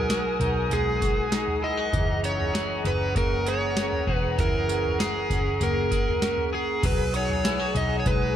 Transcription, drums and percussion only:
0.10 snare, tambourine
0.41 floor tom, tambourine
0.71 floor tom, tambourine
1.02 kick, tambourine
1.32 snare, tambourine
1.48 floor tom
1.93 kick, floor tom, tambourine
2.24 tambourine
2.40 floor tom
2.55 snare, tambourine
2.85 floor tom, tambourine
3.16 kick, floor tom, tambourine
3.46 tambourine
3.77 snare, tambourine
3.92 floor tom
4.08 kick
4.38 kick, floor tom, tambourine
4.69 tambourine
4.85 floor tom
5.00 snare, tambourine
5.30 kick, floor tom, tambourine
5.61 floor tom, tambourine
5.91 kick, tambourine
6.07 floor tom
6.22 snare, tambourine
6.38 floor tom
6.83 kick, floor tom, crash, tambourine
7.14 tambourine
7.30 floor tom
7.45 snare, tambourine
7.76 floor tom, tambourine
8.06 kick, floor tom, tambourine

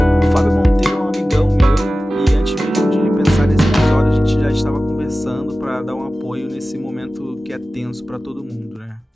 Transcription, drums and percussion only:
0.22 cross-stick
0.36 closed hi-hat
0.65 kick
0.83 cross-stick, closed hi-hat
1.14 closed hi-hat
1.31 cross-stick, closed hi-hat
1.60 kick, cross-stick
1.77 closed hi-hat
2.27 kick, closed hi-hat
2.57 cross-stick, closed hi-hat
2.75 closed hi-hat
3.25 snare, closed hi-hat
3.59 snare
3.75 snare, clap

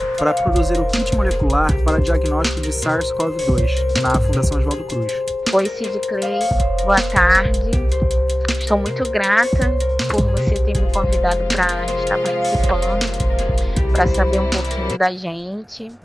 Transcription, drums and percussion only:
0.18 closed hi-hat
0.37 closed hi-hat
0.47 kick
0.56 closed hi-hat
0.75 closed hi-hat
0.93 snare, clap, closed hi-hat
1.00 closed hi-hat
1.06 closed hi-hat
1.12 kick, closed hi-hat
1.31 closed hi-hat
1.41 kick
1.50 closed hi-hat
1.69 kick, closed hi-hat
1.88 closed hi-hat
1.98 kick
2.07 closed hi-hat
2.26 closed hi-hat
2.44 snare, clap, closed hi-hat
2.51 closed hi-hat
2.57 closed hi-hat
2.63 closed hi-hat
2.82 closed hi-hat
3.01 closed hi-hat
3.20 closed hi-hat
3.39 open hi-hat
3.49 kick
3.58 closed hi-hat
3.77 closed hi-hat
3.95 snare, clap, closed hi-hat
4.00 closed hi-hat
4.05 closed hi-hat
4.10 closed hi-hat
4.14 kick, closed hi-hat
4.33 closed hi-hat
4.43 kick
4.52 closed hi-hat
4.71 closed hi-hat
4.90 closed hi-hat
5.09 closed hi-hat
5.28 closed hi-hat
5.46 snare, clap, closed hi-hat
5.53 closed hi-hat
5.59 closed hi-hat
5.65 closed hi-hat
5.84 closed hi-hat
6.03 closed hi-hat
6.22 closed hi-hat
6.41 open hi-hat
6.51 kick
6.60 closed hi-hat
6.79 closed hi-hat
6.97 snare, clap, closed hi-hat
7.04 closed hi-hat
7.10 closed hi-hat
7.16 kick, closed hi-hat
7.35 closed hi-hat
7.45 kick
7.54 closed hi-hat
7.73 kick, closed hi-hat
7.92 closed hi-hat
8.02 kick
8.11 closed hi-hat
8.30 closed hi-hat
8.48 snare, clap, closed hi-hat
8.55 closed hi-hat
8.61 closed hi-hat
8.67 closed hi-hat
8.86 closed hi-hat
9.05 closed hi-hat
9.24 closed hi-hat
9.43 open hi-hat
9.53 kick
9.62 closed hi-hat
9.80 closed hi-hat
9.99 snare, clap, closed hi-hat
10.04 closed hi-hat
10.09 closed hi-hat
10.14 closed hi-hat
10.18 kick, closed hi-hat
10.37 closed hi-hat
10.47 kick
10.56 closed hi-hat
10.75 kick, closed hi-hat
10.94 closed hi-hat
11.04 kick
11.13 closed hi-hat
11.31 closed hi-hat
11.50 snare, clap, closed hi-hat
11.56 closed hi-hat
11.63 closed hi-hat
11.69 closed hi-hat
11.88 closed hi-hat
12.07 closed hi-hat
12.26 closed hi-hat
12.45 open hi-hat
12.55 kick
12.64 closed hi-hat
12.82 closed hi-hat
13.01 snare, clap, closed hi-hat
13.07 closed hi-hat
13.14 closed hi-hat
13.20 kick, closed hi-hat
13.39 closed hi-hat
13.49 kick
13.58 closed hi-hat
13.76 kick, closed hi-hat
13.95 closed hi-hat
14.05 kick
14.14 closed hi-hat
14.33 closed hi-hat
14.52 snare, clap, closed hi-hat
14.58 closed hi-hat
14.65 closed hi-hat
14.71 closed hi-hat
14.90 closed hi-hat

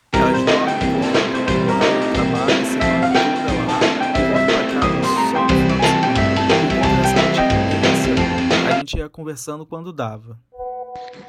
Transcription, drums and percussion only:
0.14 kick, closed hi-hat
0.34 closed hi-hat
0.47 snare, closed hi-hat
0.68 closed hi-hat
0.81 kick, closed hi-hat
1.02 snare, closed hi-hat
1.14 snare, closed hi-hat
1.35 closed hi-hat
1.48 kick, closed hi-hat
1.68 closed hi-hat
1.81 snare, closed hi-hat
2.02 closed hi-hat
2.15 kick, closed hi-hat
2.35 closed hi-hat
2.48 snare, closed hi-hat
2.68 closed hi-hat
2.81 kick, closed hi-hat
3.02 closed hi-hat
3.15 snare, closed hi-hat
3.36 closed hi-hat
3.48 kick, closed hi-hat
3.68 snare, closed hi-hat
3.81 snare, closed hi-hat
4.02 closed hi-hat
4.15 kick, closed hi-hat
4.36 closed hi-hat
4.48 snare, closed hi-hat
4.69 closed hi-hat
4.81 kick, closed hi-hat
5.02 snare, closed hi-hat
5.49 kick, ride
5.69 ride
5.82 snare, ride
6.03 ride
6.15 kick, ride
6.36 ride
6.49 snare, ride
6.70 kick, snare, ride
6.83 kick, ride
7.03 ride
7.16 snare, ride
7.37 ride
7.50 kick, ride
7.71 ride
7.83 snare, ride
8.04 kick, ride
8.17 kick, ride
8.38 ride
8.51 snare, ride
8.71 ride

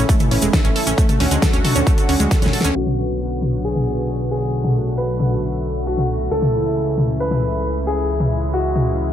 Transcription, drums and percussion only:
0.09 kick, closed hi-hat, cabasa
0.20 closed hi-hat, mid tom, cabasa
0.31 open hi-hat
0.42 closed hi-hat, cabasa
0.53 kick, snare, closed hi-hat, cabasa
0.64 closed hi-hat, cabasa
0.76 open hi-hat
0.87 closed hi-hat, cabasa
0.98 kick, closed hi-hat, cabasa
1.09 closed hi-hat, mid tom, cabasa
1.20 snare, open hi-hat
1.31 closed hi-hat, cabasa
1.42 kick, snare, closed hi-hat, cabasa
1.54 closed hi-hat, cabasa
1.65 open hi-hat, mid tom
1.76 closed hi-hat, cabasa
1.87 kick, closed hi-hat, cabasa
1.98 closed hi-hat, cabasa
2.09 open hi-hat
2.20 closed hi-hat, cabasa
2.31 kick, snare, closed hi-hat, cabasa
2.42 snare, closed hi-hat, mid tom, cabasa
2.53 open hi-hat
2.61 snare, closed hi-hat, cabasa
2.76 crash
2.87 mid tom
3.09 cabasa
3.42 mid tom
3.53 cabasa
3.65 cabasa
3.75 mid tom, cabasa
3.97 cabasa
4.09 cabasa
4.20 cabasa
4.42 cabasa
4.54 cabasa
4.64 mid tom, cabasa
4.87 cabasa
4.97 cabasa
5.09 cabasa
5.20 mid tom
5.32 cabasa
5.42 cabasa
5.54 cabasa
5.76 cabasa
5.87 cabasa
5.98 mid tom, cabasa
6.20 cabasa
6.31 cabasa
6.42 mid tom, cabasa
6.65 cabasa
6.75 cabasa
6.87 cabasa
6.98 mid tom
7.09 cabasa
7.20 cabasa
7.31 mid tom, cabasa
7.54 cabasa
7.64 cabasa
7.75 cabasa
7.98 cabasa
8.09 cabasa
8.20 mid tom, cabasa
8.42 cabasa
8.53 cabasa
8.64 cabasa
8.76 mid tom
8.87 cabasa
8.98 cabasa
9.09 cabasa

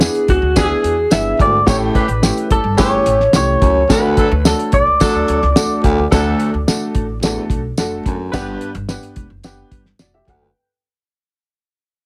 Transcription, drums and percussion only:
0.00 snare, closed hi-hat, tambourine
0.15 closed hi-hat
0.28 kick, closed hi-hat
0.56 kick, snare, closed hi-hat, tambourine
0.84 closed hi-hat
1.11 snare, closed hi-hat, tambourine
1.39 kick, closed hi-hat
1.67 kick, snare, closed hi-hat, tambourine
1.95 kick, closed hi-hat
2.09 closed hi-hat
2.23 snare, closed hi-hat, tambourine
2.38 closed hi-hat
2.51 kick, closed hi-hat
2.78 kick, snare, closed hi-hat, tambourine
3.06 closed hi-hat
3.20 snare
3.33 snare, closed hi-hat, tambourine
3.62 kick, closed hi-hat
3.90 kick, snare, closed hi-hat, tambourine
4.17 kick, closed hi-hat
4.45 snare, closed hi-hat, tambourine
4.59 closed hi-hat
4.72 kick, closed hi-hat
5.00 kick, snare, closed hi-hat, tambourine
5.28 closed hi-hat
5.42 snare
5.56 snare, closed hi-hat, tambourine
5.84 kick, closed hi-hat
6.12 kick, snare, closed hi-hat, tambourine
6.40 closed hi-hat
6.68 snare, closed hi-hat, tambourine
6.95 kick, closed hi-hat
7.23 snare, closed hi-hat, tambourine
7.50 kick, closed hi-hat
7.77 snare, closed hi-hat, tambourine
8.06 kick, closed hi-hat
8.33 kick, snare, closed hi-hat, tambourine
8.61 closed hi-hat
8.75 closed hi-hat
8.89 snare, closed hi-hat, tambourine
9.03 closed hi-hat
9.16 kick, closed hi-hat
9.44 snare, closed hi-hat, tambourine
9.71 kick, closed hi-hat
9.86 snare
9.99 snare, closed hi-hat, tambourine
10.28 kick, closed hi-hat

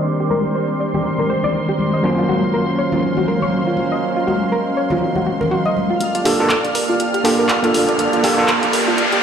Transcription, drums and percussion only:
0.31 high conga
0.94 muted conga, low conga
1.19 high conga, low conga
1.43 muted conga, low conga
1.69 muted conga
1.79 high conga
2.29 high conga
2.92 muted conga, low conga
3.17 muted conga, low conga
3.28 high conga
3.42 low conga
3.77 muted conga
4.28 high conga
4.90 muted conga, low conga
5.15 high conga, low conga
5.41 muted conga, low conga
5.65 muted conga
5.77 high conga
6.01 closed hi-hat
6.15 closed hi-hat
6.25 open hi-hat
6.50 clap, closed hi-hat
6.65 closed hi-hat
6.75 open hi-hat
7.00 closed hi-hat
7.14 closed hi-hat
7.25 open hi-hat
7.49 clap, closed hi-hat
7.64 closed hi-hat
7.74 open hi-hat
7.89 closed hi-hat
7.99 closed hi-hat
8.13 closed hi-hat
8.24 open hi-hat
8.48 clap, closed hi-hat
8.63 closed hi-hat
8.73 open hi-hat
8.98 closed hi-hat
9.12 closed hi-hat

